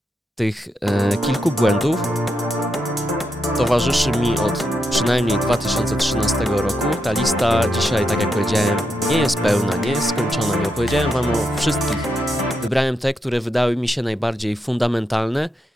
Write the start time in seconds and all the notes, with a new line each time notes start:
0.87 A#2 F3 A#3 D4 F4 A4 D5, kick, closed hi-hat
0.99 closed hi-hat
1.11 closed hi-hat
1.23 A#3 D4 F4 A4 C5, closed hi-hat
1.34 kick, closed hi-hat
1.46 closed hi-hat
1.58 A#3 D4 F4 A4 D5, closed hi-hat
1.69 closed hi-hat
1.81 kick, closed hi-hat
1.92 A#3 D4 F4 A4 C5, closed hi-hat
2.03 A#2 A#3 D4 F4 A4, closed hi-hat
2.16 closed hi-hat
2.27 A#3 D4 F4 A4 G5, kick, closed hi-hat
2.39 closed hi-hat
2.51 A#3 D4 F4 A4 D5, closed hi-hat
2.62 closed hi-hat
2.73 D2 D3 F3 D4 E4 F4 A4 D5 E5, kick, closed hi-hat
2.85 closed hi-hat
2.97 closed hi-hat
3.09 F3 D4 E4 A4 C5, closed hi-hat
3.20 kick, closed hi-hat
3.32 closed hi-hat
3.44 F3 D4 E4 A4 D5, closed hi-hat
3.55 closed hi-hat
3.67 kick, closed hi-hat
3.78 F3 D4 E4 A4 C5, closed hi-hat
3.89 D3 D4 E4 F4 A4, closed hi-hat
4.02 closed hi-hat
4.13 F3 D4 E4 A4 F5, kick, closed hi-hat
4.25 closed hi-hat
4.37 F3 D4 E4 A4 D5, closed hi-hat
4.48 closed hi-hat
4.59 C2 C3 G3 C4 D4 E4 G4 C5 D5, kick, closed hi-hat
4.72 closed hi-hat
4.83 closed hi-hat
4.95 G3 D4 E4 C5 D5, closed hi-hat
5.06 kick, closed hi-hat
5.18 closed hi-hat
5.30 G3 D4 E4 C5 D5, closed hi-hat
5.41 closed hi-hat
5.53 kick, closed hi-hat
5.65 G3 D4 E4 C5 D5, closed hi-hat
5.75 C3 C4 D4 E4 G4, closed hi-hat
5.88 closed hi-hat
5.99 G3 D4 E4 C5 G5, kick, closed hi-hat
6.11 closed hi-hat
6.23 G3 D4 E4 C5 D5, closed hi-hat
6.34 closed hi-hat
6.45 F2 F3 G3 A3 C4 F4 G4 A4 C5, kick, closed hi-hat
6.58 closed hi-hat
6.69 closed hi-hat
6.81 G3 C4 F4 A4 C5, closed hi-hat
6.92 kick, closed hi-hat
7.04 closed hi-hat
7.16 G3 C4 F4 A4 C5, closed hi-hat
7.27 closed hi-hat
7.39 kick, closed hi-hat
7.51 G3 C4 F4 A4 C5, closed hi-hat
7.61 A3 C4 F4 G4, closed hi-hat
7.74 G3 C4 F4 A4 D5, closed hi-hat
7.85 G3 C4 F4 A4 F5, kick, closed hi-hat
7.97 closed hi-hat
8.09 G3 C4 F4 A4 C5, closed hi-hat
8.20 closed hi-hat
8.31 A#2 A#3 D4 F4 A4 D5, kick, closed hi-hat
8.44 closed hi-hat
8.55 open hi-hat
8.67 A#3 D4 F4 A4 C5, closed hi-hat
8.78 kick, closed hi-hat
8.90 closed hi-hat
9.02 A#3 D4 F4 A4 D5, open hi-hat
9.13 closed hi-hat
9.25 kick, closed hi-hat
9.37 A#3 D4 F4 A4 C5, closed hi-hat
9.47 A#2 A#3 D4 F4 A4, open hi-hat
9.60 closed hi-hat
9.72 A#3 D4 F4 A4 G5, kick, closed hi-hat
9.83 finger snap, closed hi-hat
9.95 A#3 D4 F4 A4 D5, open hi-hat
10.06 closed hi-hat
10.17 D2 D3 F3 D4 E4 F4 A4 D5 E5, kick, closed hi-hat
10.30 closed hi-hat
10.41 open hi-hat
10.53 F3 D4 E4 A4 C5, closed hi-hat
10.65 kick, closed hi-hat
10.76 closed hi-hat
10.88 F3 D4 E4 A4 D5, finger snap, open hi-hat
11.00 closed hi-hat
11.11 kick, closed hi-hat
11.23 F3 D4 E4 A4 C5, closed hi-hat
11.33 D3 D4 E4 F4 A4, open hi-hat
11.46 closed hi-hat
11.58 F3 D4 E4 A4 F5, kick, closed hi-hat
11.69 closed hi-hat
11.81 F3 D4 E4 A4 D5, open hi-hat
11.93 finger snap
12.03 C2 C3 G3 C4 D4 E4 G4 C5 D5, kick, closed hi-hat
12.16 closed hi-hat
12.27 open hi-hat
12.39 G3 D4 E4 C5 D5, closed hi-hat
12.51 kick, closed hi-hat
12.62 closed hi-hat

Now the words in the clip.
tych e, kilku błędów towarzyszy mi od przynajmniej 2013 roku. Ta lista dzisiaj, tak jak powiedziałem, nie jest pełna, nie jest skończona. Nie opowiedziałem Wam o wszystkich. Wybrałem te, które wydały mi się najbardziej fundamentalne,